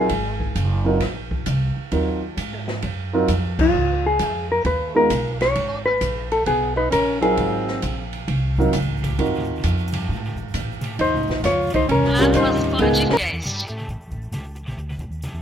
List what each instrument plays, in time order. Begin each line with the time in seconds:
Already playing: hollow-body jazz guitar G#4
0.09 upright bass G#1, kick, ride
0.40 kick
0.55 upright bass F#1, kick, hi-hat pedal, ride
0.85 grand piano F#3 C4 D#4 F4 A#4
1.00 upright bass A#1, kick, snare, ride
1.31 kick
1.46 upright bass C2, kick, hi-hat pedal, ride
1.76 muted upright bass stroke
1.91 upright bass D#2, grand piano F#3 C4 D#4 F4 A#4, kick, ride
2.37 upright bass G#2, kick, hi-hat pedal, ride
2.68 snare
2.82 upright bass F#2, kick, ride
3.13 grand piano F#3 C4 D#4 F4 A#4
3.28 upright bass F2, kick, hi-hat pedal, ride
3.59 hollow-body jazz guitar F4, kick, crash
3.74 upright bass C#2
4.06 hollow-body jazz guitar G#4
4.19 upright bass F2, kick, hi-hat pedal, ride
4.52 hollow-body jazz guitar A#4
4.65 upright bass D#2, hollow-body jazz guitar B4, kick, ride
4.95 grand piano G#3 B3 D#4 F4 A#4, hollow-body jazz guitar A#4
5.10 upright bass B1, kick, hi-hat pedal, ride
5.41 hollow-body jazz guitar C#5, snare, ride
5.55 upright bass G#1, kick, ride
5.86 hollow-body jazz guitar B4
6.01 upright bass A#1, kick, hi-hat pedal, ride
6.32 hollow-body jazz guitar A4, ride
6.46 upright bass B1, alto saxophone B3, hollow-body jazz guitar G#4, kick, ride
6.76 alto saxophone D#4, hollow-body jazz guitar B4
6.90 upright bass A#1, alto saxophone C#4, hollow-body jazz guitar A#4, kick, hi-hat pedal, ride
7.21 grand piano F#3 C4 D#4 F4 A#4, alto saxophone C4, hollow-body jazz guitar G#4, ride
7.37 upright bass G#1, kick, ride
7.68 snare
7.82 upright bass A#1, kick, hi-hat pedal, ride
8.13 ride
8.28 upright bass C2, kick, ride
8.58 grand piano F#3 C4 D#4 F4 A#4, kick
8.73 upright bass C#2, hi-hat pedal, ride
9.04 kick, ride
9.19 upright bass D#2, grand piano C4 D#4 F4 F#4 A#4, kick, ride
9.64 upright bass F2, kick, hi-hat pedal, ride
9.93 ride
10.09 upright bass G#2, kick
10.54 upright bass A#2, kick, hi-hat pedal, ride
10.84 ride
10.99 upright bass D#2, alto saxophone D#4, hollow-body jazz guitar C5, kick, ride
11.14 upright bass C#2
11.29 upright bass A#1, snare
11.43 upright bass F2, alto saxophone F4, hollow-body jazz guitar C#5, kick, snare, hi-hat pedal, ride
11.74 alto saxophone D#4, hollow-body jazz guitar C5, muted upright bass stroke, kick, ride
11.89 upright bass C2, alto saxophone C#4, hollow-body jazz guitar A#4, kick, ride
12.04 snare
12.19 grand piano G3 C4 C#4 F4 A#4, snare
12.34 upright bass D#2, alto saxophone D#4, hollow-body jazz guitar C5, kick, hi-hat pedal, ride
12.64 ride
12.79 upright bass C#2, grand piano G#3 B3 D#4 F4 A#4, alto saxophone B3, hollow-body jazz guitar G#4, kick, ride
13.10 alto saxophone C#4, hollow-body jazz guitar A#4, muted upright bass stroke, snare